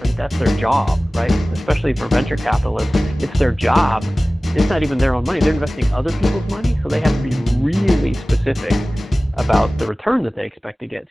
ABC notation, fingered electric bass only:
X:1
M:4/4
L:1/8
Q:"Swing" 1/4=146
K:D
V:1 name="Fingered electric bass" clef=bass
A,,, E,, G,, G,, E,, E,, E,,2 | A,,,2 A,,,2 C,, C,, D,,2 | E,, E,, G,, G,, E,, E,, F,,,2 | E,,,2 E,,,2 ^G,,, G,,, A,,,2 |
D,, A,, =C, C, A,, A,, ^G,,,2 | A,,,2 A,,,2 C,, C,, D,,2 |]